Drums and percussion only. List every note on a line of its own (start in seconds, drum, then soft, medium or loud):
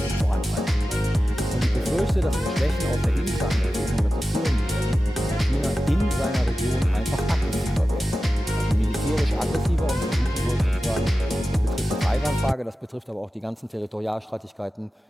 0.09 closed hi-hat soft
0.09 tambourine soft
0.09 shaker soft
0.20 kick loud
0.20 closed hi-hat medium
0.20 tambourine medium
0.20 low conga medium
0.20 shaker soft
0.33 closed hi-hat soft
0.33 tambourine soft
0.33 shaker soft
0.43 open hi-hat loud
0.43 ride medium
0.43 tambourine loud
0.43 shaker medium
0.57 closed hi-hat soft
0.57 tambourine soft
0.57 high conga loud
0.57 shaker soft
0.68 kick loud
0.68 clap loud
0.68 closed hi-hat medium
0.68 tambourine medium
0.68 shaker soft
0.81 closed hi-hat soft
0.81 tambourine soft
0.81 shaker soft
0.91 open hi-hat medium
0.91 ride medium
0.91 tambourine loud
0.91 shaker medium
1.04 closed hi-hat soft
1.04 tambourine soft
1.04 shaker soft
1.15 kick loud
1.15 closed hi-hat medium
1.15 tambourine medium
1.15 shaker soft
1.27 closed hi-hat soft
1.27 tambourine soft
1.27 high conga medium
1.27 low conga medium
1.27 shaker soft
1.38 cross-stick medium
1.38 open hi-hat loud
1.38 ride medium
1.38 tambourine medium
1.38 low conga loud
1.38 shaker medium
1.51 closed hi-hat soft
1.51 tambourine soft
1.51 shaker soft
1.62 kick loud
1.62 clap loud
1.62 closed hi-hat medium
1.62 tambourine medium
1.62 shaker soft
1.75 closed hi-hat soft
1.75 shaker soft
1.85 open hi-hat medium
1.85 ride medium
1.85 tambourine medium
1.85 high conga medium
1.85 shaker medium
1.98 cross-stick medium
1.98 closed hi-hat soft
1.98 tambourine soft
1.98 shaker soft
2.09 kick loud
2.09 closed hi-hat medium
2.09 tambourine medium
2.09 low conga medium
2.09 shaker soft
2.22 kick medium
2.22 closed hi-hat soft
2.22 tambourine soft
2.22 shaker soft
2.33 open hi-hat loud
2.33 ride medium
2.33 tambourine medium
2.33 shaker medium
2.46 closed hi-hat soft
2.46 tambourine soft
2.46 high conga medium
2.46 shaker soft
2.56 kick loud
2.56 clap loud
2.56 closed hi-hat medium
2.56 tambourine soft
2.56 shaker soft
2.69 cross-stick medium
2.69 closed hi-hat soft
2.69 tambourine soft
2.69 shaker soft
2.80 open hi-hat loud
2.80 ride medium
2.80 tambourine loud
2.80 shaker medium
2.92 closed hi-hat soft
2.92 tambourine soft
2.92 shaker soft
3.04 kick loud
3.04 closed hi-hat medium
3.04 tambourine medium
3.04 shaker soft
3.16 closed hi-hat soft
3.16 tambourine soft
3.16 high conga medium
3.16 low conga medium
3.16 shaker soft
3.26 open hi-hat loud
3.26 ride medium
3.26 tambourine medium
3.26 low conga medium
3.26 shaker medium
3.40 cross-stick medium
3.40 closed hi-hat soft
3.40 tambourine soft
3.40 shaker soft
3.50 kick loud
3.50 clap loud
3.50 closed hi-hat medium
3.50 tambourine medium
3.50 shaker soft
3.63 closed hi-hat soft
3.63 tambourine soft
3.63 shaker soft
3.74 open hi-hat medium
3.74 ride medium
3.74 tambourine medium
3.74 high conga medium
3.74 shaker medium
3.87 closed hi-hat soft
3.87 tambourine soft
3.87 shaker soft
3.98 kick loud
3.98 closed hi-hat medium
3.98 tambourine medium
3.98 low conga medium
3.98 shaker soft
4.10 closed hi-hat soft
4.10 tambourine soft
4.10 shaker soft
4.21 open hi-hat loud
4.21 ride medium
4.21 tambourine medium
4.21 shaker medium
4.34 closed hi-hat soft
4.34 tambourine soft
4.34 high conga medium
4.34 shaker soft
4.45 kick loud
4.45 clap loud
4.45 closed hi-hat medium
4.45 tambourine medium
4.45 shaker soft
4.58 closed hi-hat soft
4.58 tambourine soft
4.58 shaker soft
4.69 open hi-hat loud
4.69 ride medium
4.69 tambourine medium
4.69 shaker medium
4.82 closed hi-hat soft
4.82 tambourine soft
4.82 shaker soft
4.93 kick loud
4.93 closed hi-hat medium
4.93 tambourine medium
4.93 shaker soft
5.06 closed hi-hat soft
5.06 tambourine soft
5.06 high conga medium
5.06 low conga medium
5.06 shaker soft
5.16 cross-stick medium
5.16 open hi-hat loud
5.16 ride medium
5.16 tambourine medium
5.16 low conga loud
5.16 shaker medium
5.28 closed hi-hat soft
5.28 tambourine soft
5.28 shaker soft
5.40 kick loud
5.40 clap loud
5.40 closed hi-hat medium
5.40 tambourine medium
5.40 shaker soft
5.53 closed hi-hat soft
5.53 tambourine soft
5.53 shaker soft
5.63 open hi-hat medium
5.63 ride medium
5.63 tambourine medium
5.63 high conga medium
5.63 shaker medium
5.77 cross-stick medium
5.77 closed hi-hat soft
5.77 tambourine soft
5.77 shaker soft
5.87 kick loud
5.87 closed hi-hat medium
5.87 tambourine medium
5.87 low conga medium
5.87 shaker soft
6.00 kick medium
6.00 closed hi-hat soft
6.00 tambourine soft
6.00 shaker soft
6.11 open hi-hat loud
6.11 ride medium
6.11 tambourine loud
6.11 shaker medium
6.24 closed hi-hat soft
6.24 tambourine soft
6.24 high conga loud
6.24 shaker soft
6.34 kick loud
6.34 clap loud
6.34 closed hi-hat medium
6.34 tambourine medium
6.34 shaker soft
6.48 cross-stick medium
6.48 closed hi-hat soft
6.48 tambourine soft
6.48 shaker soft
6.58 open hi-hat loud
6.58 ride medium
6.58 tambourine medium
6.58 shaker medium
6.71 closed hi-hat soft
6.71 tambourine soft
6.71 shaker soft
6.82 kick loud
6.82 closed hi-hat medium
6.82 tambourine soft
6.82 shaker soft
6.95 closed hi-hat soft
6.95 tambourine soft
6.95 high conga medium
6.95 low conga medium
6.95 shaker soft
7.05 open hi-hat loud
7.05 ride medium
7.05 tambourine medium
7.05 low conga medium
7.05 shaker medium
7.18 cross-stick medium
7.18 closed hi-hat soft
7.18 tambourine soft
7.18 shaker soft
7.29 kick loud
7.29 clap loud
7.29 closed hi-hat medium
7.29 tambourine soft
7.29 shaker soft
7.42 closed hi-hat soft
7.42 tambourine soft
7.42 shaker soft
7.52 open hi-hat medium
7.52 ride medium
7.52 tambourine medium
7.52 high conga medium
7.52 shaker medium
7.66 closed hi-hat soft
7.66 tambourine soft
7.66 shaker soft
7.76 kick loud
7.76 closed hi-hat medium
7.76 tambourine soft
7.76 low conga medium
7.76 shaker soft
7.89 closed hi-hat soft
7.89 tambourine soft
7.89 shaker soft
8.00 open hi-hat loud
8.00 ride medium
8.00 tambourine medium
8.00 shaker medium
8.13 closed hi-hat soft
8.13 tambourine soft
8.13 high conga medium
8.13 shaker soft
8.24 kick loud
8.24 clap loud
8.24 closed hi-hat medium
8.24 tambourine soft
8.24 shaker soft
8.36 closed hi-hat soft
8.36 tambourine soft
8.36 shaker soft
8.47 open hi-hat medium
8.47 ride medium
8.47 tambourine medium
8.47 shaker medium
8.60 closed hi-hat soft
8.60 tambourine soft
8.60 shaker soft
8.71 kick loud
8.71 closed hi-hat medium
8.71 tambourine soft
8.71 shaker soft
8.84 closed hi-hat soft
8.84 tambourine soft
8.84 high conga medium
8.84 low conga medium
8.84 shaker soft
8.94 cross-stick medium
8.94 open hi-hat loud
8.94 ride medium
8.94 tambourine medium
8.94 low conga medium
8.94 shaker medium
9.07 closed hi-hat soft
9.07 tambourine soft
9.07 shaker soft
9.18 kick loud
9.18 clap loud
9.18 closed hi-hat medium
9.18 shaker soft
9.31 closed hi-hat soft
9.31 tambourine soft
9.31 shaker soft
9.41 open hi-hat medium
9.41 ride medium
9.41 tambourine medium
9.41 high conga medium
9.41 shaker medium
9.54 cross-stick medium
9.54 closed hi-hat soft
9.54 tambourine soft
9.54 shaker soft
9.65 kick loud
9.65 closed hi-hat medium
9.65 tambourine soft
9.65 low conga medium
9.65 shaker soft
9.78 kick medium
9.78 closed hi-hat soft
9.78 tambourine soft
9.78 shaker soft
9.89 open hi-hat loud
9.89 ride medium
9.89 tambourine medium
9.89 shaker medium
10.01 closed hi-hat soft
10.01 tambourine soft
10.01 high conga medium
10.01 shaker soft
10.12 kick loud
10.12 clap loud
10.12 closed hi-hat medium
10.12 tambourine medium
10.12 shaker soft
10.26 cross-stick medium
10.26 closed hi-hat soft
10.26 tambourine soft
10.26 shaker soft
10.36 open hi-hat medium
10.36 ride medium
10.36 tambourine loud
10.36 shaker medium
10.49 closed hi-hat soft
10.49 tambourine soft
10.49 shaker soft
10.59 kick loud
10.59 closed hi-hat medium
10.59 tambourine medium
10.59 shaker soft
10.72 closed hi-hat soft
10.72 tambourine soft
10.72 high conga medium
10.72 low conga medium
10.72 shaker soft
10.83 open hi-hat loud
10.83 ride medium
10.83 tambourine medium
10.83 low conga medium
10.83 shaker medium
10.96 cross-stick medium
10.96 closed hi-hat soft
10.96 tambourine soft
10.96 shaker soft
11.07 kick loud
11.07 clap loud
11.07 closed hi-hat medium
11.07 tambourine medium
11.07 shaker soft
11.20 closed hi-hat soft
11.20 tambourine soft
11.20 shaker soft
11.30 open hi-hat medium
11.30 ride medium
11.30 tambourine medium
11.30 high conga medium
11.30 shaker medium
11.43 closed hi-hat soft
11.43 tambourine soft
11.43 shaker soft
11.54 kick loud
11.54 closed hi-hat medium
11.54 tambourine medium
11.54 low conga medium
11.54 shaker soft
11.67 closed hi-hat soft
11.67 tambourine soft
11.67 shaker soft
11.78 open hi-hat loud
11.78 ride medium
11.78 tambourine loud
11.78 shaker medium
11.91 closed hi-hat soft
11.91 tambourine soft
11.91 high conga medium
11.91 shaker soft
12.01 kick loud
12.01 clap loud
12.01 closed hi-hat medium
12.01 shaker soft
12.14 closed hi-hat soft
12.14 tambourine soft
12.14 shaker soft
12.25 open hi-hat medium
12.25 ride medium
12.25 tambourine medium
12.25 shaker medium
12.38 closed hi-hat soft
12.38 tambourine soft
12.38 shaker soft
12.49 kick loud
12.49 closed hi-hat medium
12.49 tambourine medium
12.49 shaker soft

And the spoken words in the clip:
vorantreiben zu können. Und ich befürchte, dass diese Schwächen aus der internen Entwicklung dazu führen werden, dass China in seiner Region einfach aggressiver werden wird. Also militärisch aggressiver und versuchen wird sozusagen, das betrifft die Taiwan-Frage, das betrifft aber auch die ganzen Territorialstreitigkeiten,